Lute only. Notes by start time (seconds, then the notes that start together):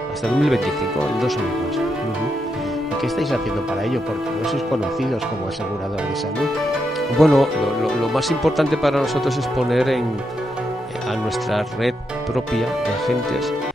Already playing: D3 A3
0.24 D3 A3
0.43 D3 A3
0.62 D3 A3
1.00 D3 A3
1.19 D3 A3
1.38 D3 A3
1.76 D3 A3
1.95 D3 A3
2.14 D3 A3
2.53 D3 A3
2.91 A2 E3
3.30 A2 E3
3.49 A2 E3
3.68 A2 E3
4.06 A2 E3
4.26 A2 E3
4.44 A2 E3
4.82 A2 E3
5.02 A2 E3
5.21 A2 E3
5.60 A2 E3
5.98 D3 A3
6.36 D3 A3
6.55 D3 A3
6.73 D3 A3
7.12 D3 A3
7.31 D3 A3
7.51 D3 A3
7.89 D3 A3
8.08 D3 A3
8.27 D3 A3
8.66 D3 A3
9.04 B2 F#3
9.42 B2 F#3
9.61 B2 F#3
9.80 B2 F#3
10.18 B2 F#3
10.37 B2 F#3
10.56 B2 F#3
10.95 B2 F#3
11.14 B2 F#3
11.33 B2 F#3
11.71 B2 F#3
12.09 D3 A3
12.47 D3 A3
12.66 D3 A3
12.85 D3 A3
13.23 D3 A3
13.42 D3 A3
13.61 D3 A3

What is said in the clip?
Hasta 2025, en dos años más. ¿Y qué estáis haciendo para ello? Porque no sois conocidos como asegurador de salud. Bueno, lo, lo, más importante para nosotros es poner en, eh, a nuestra red propia de agentes